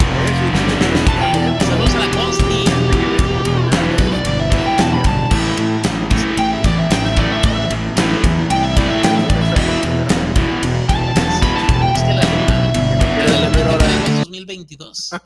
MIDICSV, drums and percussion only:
0, 0, Header, 1, 2, 480
1, 0, Start_track
1, 0, Key_signature, 1, "minor"
1, 0, Tempo, 530973
1, 963, Time_signature, 4, 2, 24, 8
1, 12868, End_track
2, 0, Start_track
2, 0, Title_t, "Drums"
2, 3, Note_on_c, 9, 36, 121
2, 3, Note_on_c, 9, 51, 111
2, 93, Note_off_c, 9, 36, 0
2, 93, Note_off_c, 9, 51, 0
2, 247, Note_on_c, 9, 51, 77
2, 337, Note_off_c, 9, 51, 0
2, 494, Note_on_c, 9, 38, 66
2, 584, Note_off_c, 9, 38, 0
2, 613, Note_on_c, 9, 38, 65
2, 703, Note_off_c, 9, 38, 0
2, 731, Note_on_c, 9, 38, 90
2, 821, Note_off_c, 9, 38, 0
2, 859, Note_on_c, 9, 38, 93
2, 949, Note_off_c, 9, 38, 0
2, 964, Note_on_c, 9, 36, 114
2, 965, Note_on_c, 9, 51, 94
2, 1055, Note_off_c, 9, 36, 0
2, 1055, Note_off_c, 9, 51, 0
2, 1209, Note_on_c, 9, 51, 76
2, 1299, Note_off_c, 9, 51, 0
2, 1446, Note_on_c, 9, 51, 89
2, 1456, Note_on_c, 9, 38, 101
2, 1536, Note_off_c, 9, 51, 0
2, 1547, Note_off_c, 9, 38, 0
2, 1686, Note_on_c, 9, 36, 90
2, 1689, Note_on_c, 9, 51, 87
2, 1776, Note_off_c, 9, 36, 0
2, 1779, Note_off_c, 9, 51, 0
2, 1923, Note_on_c, 9, 51, 108
2, 2013, Note_off_c, 9, 51, 0
2, 2165, Note_on_c, 9, 36, 83
2, 2168, Note_on_c, 9, 51, 81
2, 2255, Note_off_c, 9, 36, 0
2, 2258, Note_off_c, 9, 51, 0
2, 2404, Note_on_c, 9, 51, 109
2, 2415, Note_on_c, 9, 38, 106
2, 2494, Note_off_c, 9, 51, 0
2, 2505, Note_off_c, 9, 38, 0
2, 2644, Note_on_c, 9, 51, 73
2, 2645, Note_on_c, 9, 36, 80
2, 2735, Note_off_c, 9, 36, 0
2, 2735, Note_off_c, 9, 51, 0
2, 2881, Note_on_c, 9, 51, 105
2, 2884, Note_on_c, 9, 36, 114
2, 2971, Note_off_c, 9, 51, 0
2, 2974, Note_off_c, 9, 36, 0
2, 3120, Note_on_c, 9, 51, 86
2, 3210, Note_off_c, 9, 51, 0
2, 3360, Note_on_c, 9, 51, 99
2, 3371, Note_on_c, 9, 38, 112
2, 3450, Note_off_c, 9, 51, 0
2, 3461, Note_off_c, 9, 38, 0
2, 3598, Note_on_c, 9, 51, 80
2, 3604, Note_on_c, 9, 36, 99
2, 3689, Note_off_c, 9, 51, 0
2, 3695, Note_off_c, 9, 36, 0
2, 3839, Note_on_c, 9, 51, 104
2, 3930, Note_off_c, 9, 51, 0
2, 4083, Note_on_c, 9, 51, 81
2, 4085, Note_on_c, 9, 36, 91
2, 4174, Note_off_c, 9, 51, 0
2, 4175, Note_off_c, 9, 36, 0
2, 4319, Note_on_c, 9, 51, 96
2, 4330, Note_on_c, 9, 38, 113
2, 4410, Note_off_c, 9, 51, 0
2, 4421, Note_off_c, 9, 38, 0
2, 4557, Note_on_c, 9, 51, 76
2, 4563, Note_on_c, 9, 36, 83
2, 4647, Note_off_c, 9, 51, 0
2, 4654, Note_off_c, 9, 36, 0
2, 4798, Note_on_c, 9, 49, 102
2, 4803, Note_on_c, 9, 36, 116
2, 4889, Note_off_c, 9, 49, 0
2, 4894, Note_off_c, 9, 36, 0
2, 5038, Note_on_c, 9, 51, 74
2, 5129, Note_off_c, 9, 51, 0
2, 5275, Note_on_c, 9, 51, 102
2, 5286, Note_on_c, 9, 38, 119
2, 5365, Note_off_c, 9, 51, 0
2, 5376, Note_off_c, 9, 38, 0
2, 5519, Note_on_c, 9, 51, 75
2, 5525, Note_on_c, 9, 36, 94
2, 5610, Note_off_c, 9, 51, 0
2, 5615, Note_off_c, 9, 36, 0
2, 5761, Note_on_c, 9, 51, 105
2, 5852, Note_off_c, 9, 51, 0
2, 6003, Note_on_c, 9, 51, 78
2, 6005, Note_on_c, 9, 36, 85
2, 6093, Note_off_c, 9, 51, 0
2, 6096, Note_off_c, 9, 36, 0
2, 6242, Note_on_c, 9, 51, 110
2, 6253, Note_on_c, 9, 38, 105
2, 6332, Note_off_c, 9, 51, 0
2, 6343, Note_off_c, 9, 38, 0
2, 6370, Note_on_c, 9, 38, 31
2, 6461, Note_off_c, 9, 38, 0
2, 6477, Note_on_c, 9, 51, 69
2, 6482, Note_on_c, 9, 36, 80
2, 6567, Note_off_c, 9, 51, 0
2, 6573, Note_off_c, 9, 36, 0
2, 6719, Note_on_c, 9, 51, 112
2, 6724, Note_on_c, 9, 36, 114
2, 6809, Note_off_c, 9, 51, 0
2, 6814, Note_off_c, 9, 36, 0
2, 6965, Note_on_c, 9, 51, 84
2, 7056, Note_off_c, 9, 51, 0
2, 7203, Note_on_c, 9, 51, 116
2, 7213, Note_on_c, 9, 38, 112
2, 7293, Note_off_c, 9, 51, 0
2, 7304, Note_off_c, 9, 38, 0
2, 7447, Note_on_c, 9, 36, 87
2, 7448, Note_on_c, 9, 51, 91
2, 7537, Note_off_c, 9, 36, 0
2, 7538, Note_off_c, 9, 51, 0
2, 7686, Note_on_c, 9, 51, 119
2, 7776, Note_off_c, 9, 51, 0
2, 7924, Note_on_c, 9, 51, 85
2, 7926, Note_on_c, 9, 36, 89
2, 8015, Note_off_c, 9, 51, 0
2, 8016, Note_off_c, 9, 36, 0
2, 8165, Note_on_c, 9, 51, 100
2, 8176, Note_on_c, 9, 38, 116
2, 8256, Note_off_c, 9, 51, 0
2, 8267, Note_off_c, 9, 38, 0
2, 8301, Note_on_c, 9, 38, 34
2, 8391, Note_off_c, 9, 38, 0
2, 8404, Note_on_c, 9, 51, 76
2, 8406, Note_on_c, 9, 36, 87
2, 8495, Note_off_c, 9, 51, 0
2, 8496, Note_off_c, 9, 36, 0
2, 8533, Note_on_c, 9, 38, 31
2, 8624, Note_off_c, 9, 38, 0
2, 8645, Note_on_c, 9, 57, 97
2, 8646, Note_on_c, 9, 36, 114
2, 8736, Note_off_c, 9, 36, 0
2, 8736, Note_off_c, 9, 57, 0
2, 8884, Note_on_c, 9, 51, 84
2, 8975, Note_off_c, 9, 51, 0
2, 9122, Note_on_c, 9, 51, 100
2, 9133, Note_on_c, 9, 38, 121
2, 9213, Note_off_c, 9, 51, 0
2, 9224, Note_off_c, 9, 38, 0
2, 9362, Note_on_c, 9, 51, 78
2, 9365, Note_on_c, 9, 36, 95
2, 9452, Note_off_c, 9, 51, 0
2, 9455, Note_off_c, 9, 36, 0
2, 9607, Note_on_c, 9, 51, 116
2, 9698, Note_off_c, 9, 51, 0
2, 9848, Note_on_c, 9, 36, 91
2, 9849, Note_on_c, 9, 51, 69
2, 9938, Note_off_c, 9, 36, 0
2, 9939, Note_off_c, 9, 51, 0
2, 10085, Note_on_c, 9, 51, 104
2, 10096, Note_on_c, 9, 38, 110
2, 10175, Note_off_c, 9, 51, 0
2, 10186, Note_off_c, 9, 38, 0
2, 10216, Note_on_c, 9, 38, 28
2, 10306, Note_off_c, 9, 38, 0
2, 10327, Note_on_c, 9, 36, 80
2, 10330, Note_on_c, 9, 51, 66
2, 10418, Note_off_c, 9, 36, 0
2, 10420, Note_off_c, 9, 51, 0
2, 10463, Note_on_c, 9, 38, 32
2, 10554, Note_off_c, 9, 38, 0
2, 10566, Note_on_c, 9, 51, 96
2, 10567, Note_on_c, 9, 36, 117
2, 10656, Note_off_c, 9, 51, 0
2, 10657, Note_off_c, 9, 36, 0
2, 10806, Note_on_c, 9, 51, 87
2, 10896, Note_off_c, 9, 51, 0
2, 11045, Note_on_c, 9, 51, 102
2, 11056, Note_on_c, 9, 38, 118
2, 11136, Note_off_c, 9, 51, 0
2, 11147, Note_off_c, 9, 38, 0
2, 11283, Note_on_c, 9, 51, 88
2, 11285, Note_on_c, 9, 36, 100
2, 11373, Note_off_c, 9, 51, 0
2, 11376, Note_off_c, 9, 36, 0
2, 11520, Note_on_c, 9, 51, 118
2, 11610, Note_off_c, 9, 51, 0
2, 11761, Note_on_c, 9, 51, 79
2, 11763, Note_on_c, 9, 36, 96
2, 11851, Note_off_c, 9, 51, 0
2, 11854, Note_off_c, 9, 36, 0
2, 11999, Note_on_c, 9, 51, 109
2, 12010, Note_on_c, 9, 38, 112
2, 12089, Note_off_c, 9, 51, 0
2, 12100, Note_off_c, 9, 38, 0
2, 12236, Note_on_c, 9, 51, 74
2, 12240, Note_on_c, 9, 36, 79
2, 12327, Note_off_c, 9, 51, 0
2, 12330, Note_off_c, 9, 36, 0
2, 12370, Note_on_c, 9, 38, 36
2, 12460, Note_off_c, 9, 38, 0
2, 12474, Note_on_c, 9, 57, 105
2, 12478, Note_on_c, 9, 36, 125
2, 12564, Note_off_c, 9, 57, 0
2, 12568, Note_off_c, 9, 36, 0
2, 12711, Note_on_c, 9, 51, 82
2, 12801, Note_off_c, 9, 51, 0
2, 12868, End_track
0, 0, End_of_file